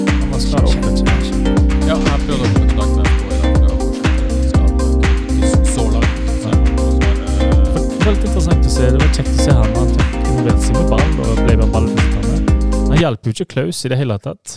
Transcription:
Already playing: G3 C4 D4 A#4
0.08 D4, kick, snare, clap, closed hi-hat
0.21 D1, closed hi-hat
0.33 G1 A#3, closed hi-hat, open hi-hat
0.46 closed hi-hat
0.57 G1 G3 C4 D4 F4, kick, closed hi-hat
0.71 clap, closed hi-hat
0.82 C5, snare, closed hi-hat, open hi-hat
0.96 closed hi-hat
1.07 G4, kick, snare, clap, closed hi-hat
1.21 closed hi-hat
1.32 G1 C4, closed hi-hat, open hi-hat
1.45 G3 C4 D4 A#4, closed hi-hat
1.57 D4, kick, closed hi-hat
1.70 C2, snare, clap, closed hi-hat
1.81 D4, snare, closed hi-hat, open hi-hat
1.95 D1, snare, closed hi-hat
2.01 snare, closed hi-hat
2.06 D4, kick, snare, clap, closed hi-hat, open hi-hat
2.20 snare, closed hi-hat
2.31 A#3, closed hi-hat, open hi-hat
2.44 G2, snare, closed hi-hat
2.56 C2 A#3 C4 D#4 G4, kick, closed hi-hat
2.69 clap, closed hi-hat
2.81 C5, snare, closed hi-hat, open hi-hat
2.94 closed hi-hat
3.06 G4, kick, snare, clap, closed hi-hat
3.19 closed hi-hat
3.30 C2 C4, open hi-hat
3.43 A#3 C4 D#4 C5, closed hi-hat
3.55 D4, kick, closed hi-hat
3.68 snare, closed hi-hat
3.80 G1 G4, closed hi-hat, open hi-hat
3.93 snare, open hi-hat
4.04 D#4, kick, snare, clap, closed hi-hat
4.18 G1, closed hi-hat
4.30 C2 A#3, closed hi-hat, open hi-hat
4.42 closed hi-hat
4.54 C2 A#3 C4 D#4 G4, kick, closed hi-hat
4.68 closed hi-hat
4.79 C5, snare, closed hi-hat, open hi-hat
4.92 closed hi-hat
5.03 G4, kick, snare, clap, closed hi-hat
5.17 closed hi-hat
5.29 C2 C4, closed hi-hat, open hi-hat
5.42 A#3 C4 D#4 C5, closed hi-hat
5.54 G1 D4, kick, closed hi-hat
5.67 snare, clap, closed hi-hat
5.78 A#1 G4, closed hi-hat, open hi-hat
5.92 snare, closed hi-hat
6.03 D#4, kick, snare, clap, closed hi-hat, open hi-hat
6.16 closed hi-hat
6.27 A#3, closed hi-hat, open hi-hat
6.41 snare, closed hi-hat
6.53 C2 A#3 C4 D#4 G4, kick, closed hi-hat
6.66 clap, closed hi-hat
6.78 C5, snare, closed hi-hat, open hi-hat
6.91 closed hi-hat
7.02 G4, kick, snare, clap, closed hi-hat
7.15 closed hi-hat
7.27 C2 C4, open hi-hat
7.40 A#3 C4 D#4 C5, closed hi-hat
7.52 D4, kick, closed hi-hat
7.65 snare, closed hi-hat
7.77 G1 G4, closed hi-hat, open hi-hat
7.90 snare, open hi-hat
8.01 D#4, kick, snare, clap, closed hi-hat
8.15 G1, closed hi-hat
8.26 C2 A#3, closed hi-hat, open hi-hat
8.39 closed hi-hat
8.51 C2 A#3 C4 D#4 G4, kick, closed hi-hat
8.64 closed hi-hat
8.75 C5, snare, closed hi-hat, open hi-hat
8.89 closed hi-hat
9.00 G4, kick, snare, clap, closed hi-hat
9.14 closed hi-hat
9.25 C2 C4, closed hi-hat, open hi-hat
9.38 A#3 C4 D#4 C5, closed hi-hat
9.50 G1 D4, kick, closed hi-hat
9.63 snare, clap, closed hi-hat
9.75 A#1 F4, closed hi-hat, open hi-hat
9.88 snare, closed hi-hat
9.99 C5, kick, snare, clap, closed hi-hat, open hi-hat
10.13 A#3 C4 D#4 G4, closed hi-hat
10.25 G4, closed hi-hat, open hi-hat
10.38 D#4, snare, closed hi-hat
10.49 G#1 G#3 C4 D#4 G4, kick, closed hi-hat
10.63 clap, closed hi-hat
10.74 C5, snare, closed hi-hat, open hi-hat
10.87 closed hi-hat
10.99 G4, kick, snare, clap, closed hi-hat
11.12 closed hi-hat
11.23 G#1 C4, open hi-hat
11.37 G#3 C4 D#4 A#4, closed hi-hat
11.48 D4, kick, closed hi-hat
11.61 snare, closed hi-hat
11.73 D#2 G4, closed hi-hat, open hi-hat
11.86 snare, open hi-hat
11.98 D#4, kick, snare, clap, closed hi-hat
12.11 D#1, closed hi-hat
12.23 G#1 A#3, closed hi-hat, open hi-hat
12.35 closed hi-hat
12.48 G#1 G#3 C4 D#4 G4, kick, closed hi-hat
12.61 closed hi-hat
12.72 C5, snare, closed hi-hat, open hi-hat
12.86 closed hi-hat
12.97 G4, kick, snare, clap, closed hi-hat

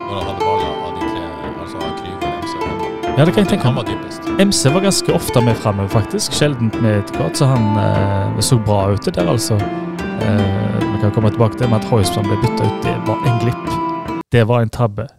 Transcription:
Already playing: C3 G3 F4
0.21 G4, frame drum
0.40 A4, frame drum
0.60 G4, frame drum
0.82 frame drum
1.01 E4, frame drum
1.44 frame drum
1.64 frame drum
1.81 G4
1.85 frame drum
2.05 frame drum
2.21 F4, frame drum
2.42 E4
2.61 A4
2.66 frame drum
2.79 G4 A4
2.86 frame drum
3.03 F4
3.07 frame drum
3.25 E4
3.45 F4, frame drum
3.86 E4, frame drum
4.26 C3 G3 E4, frame drum
4.49 frame drum
4.68 F4, frame drum
5.09 G4, frame drum
5.28 A4, frame drum
5.38 G4 A4
5.50 G4, frame drum
5.72 frame drum
5.90 E4, frame drum
6.32 frame drum
6.53 frame drum
6.73 E4, frame drum
6.94 frame drum
7.14 F4, frame drum
7.34 E4
7.56 D4, frame drum
7.76 frame drum
7.95 C4, frame drum
8.18 frame drum
8.39 frame drum
8.80 frame drum
9.18 C3 E3 G3 E4, frame drum
9.40 E3, frame drum
9.58 F3 F4, frame drum
9.99 G3 G4, frame drum
10.21 A3 A4, frame drum
10.38 G3 G4, frame drum
10.62 frame drum
10.81 E3 E4, frame drum
11.21 frame drum
11.42 frame drum
11.62 G3 G4, frame drum
11.83 frame drum
12.02 F3 F4, frame drum
12.21 E3 E4
12.42 A3 A4, frame drum
12.63 G3 G4, frame drum
12.84 F3 F4, frame drum
13.02 E3 E4, frame drum
13.23 F3 F4, frame drum
13.56 F3
13.64 E3 E4, frame drum
14.05 C3 E3 G3 E4, frame drum

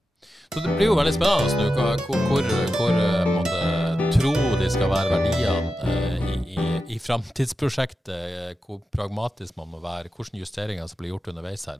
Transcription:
0.52 E5
0.66 E2 E3 B3 D4 G4
1.04 E3 B3 D4 G4
1.24 D5
1.39 C#2 C#3 G#3 B3 F4 G#4 B4
1.78 C#3 G#3 B3 F4 G#4
1.98 C#5
2.13 F#2 C3 E3 A3 E4 F#4 C5
2.36 B4
2.49 C3 E3 A3 E4 F#4 A4
2.67 C5
2.73 D5
2.87 F2 F3 C4 D#4 A4
3.25 F3 C4 D#4 A4
3.45 E5
3.61 E2 E3 B3 D4 G4
3.99 E3 B3 D4 G4
4.20 D5
4.35 B1 E3 B3 D4 G4 B4
4.74 E3 B3 D4 G4
4.96 D5
5.10 E2 E3 B3 D4 G4
5.32 E5
5.47 E3 B3 D4 G4
5.83 B1 E3 B3 D4 G4
6.20 E3 B3 D4 G4
6.57 E2 E3 B3 D4 G4

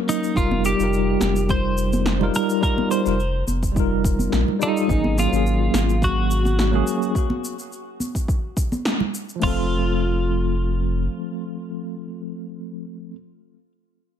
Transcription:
Already playing: F#3 A#3 C#4 A#4 C#5
0.09 D#4, shaker
0.24 shaker
0.34 F1 G3 D#4 F4 A#4, kick, shaker
0.51 high conga
0.65 G4, shaker
0.76 F1 G3 D#4
0.80 F4 A#4, shaker
0.93 shaker
1.20 F1, snare, high conga, shaker
1.36 shaker
1.49 C5, kick, shaker
1.78 shaker
1.93 high conga, shaker
2.06 snare, shaker
2.19 G3 D#4 F4 A#4, low conga
2.35 A#4, shaker
2.50 shaker
2.61 G3 D#4 F4 A#4, kick, shaker
2.78 high conga
2.91 C5, shaker
3.04 F1 G3 D#4 F4 A#4, shaker
3.20 shaker
3.47 F1, high conga, shaker
3.63 kick, shaker
3.72 G3 D#4, kick
3.77 F4 A#4, shaker
4.04 kick, shaker
4.19 high conga, shaker
4.32 A#1, snare, shaker
4.48 low conga
4.59 G3 D#4 F4 A4, shaker
4.77 shaker
4.87 G#1 F#3 A#3 C#4 G#4, kick, shaker
5.04 high conga
5.18 F4, shaker
5.28 G#1 F#3 A#3
5.33 C#4 G#4, shaker
5.46 shaker
5.73 G#1, snare, high conga, shaker
5.90 shaker
6.02 F#4, kick, shaker
6.31 shaker
6.45 high conga, shaker
6.59 snare, shaker
6.72 F#3 A#3 C#4 G#4, low conga
6.87 shaker
7.02 shaker
7.15 kick, shaker
7.30 high conga
7.45 shaker
7.59 shaker
7.72 shaker
8.00 high conga, shaker
8.15 kick, shaker
8.28 kick, shaker
8.57 kick, shaker
8.72 high conga, shaker
8.85 snare, shaker
9.00 low conga
9.14 shaker
9.29 shaker
9.36 F3 A3
9.42 F1 C4 F4, kick, crash
9.47 A4

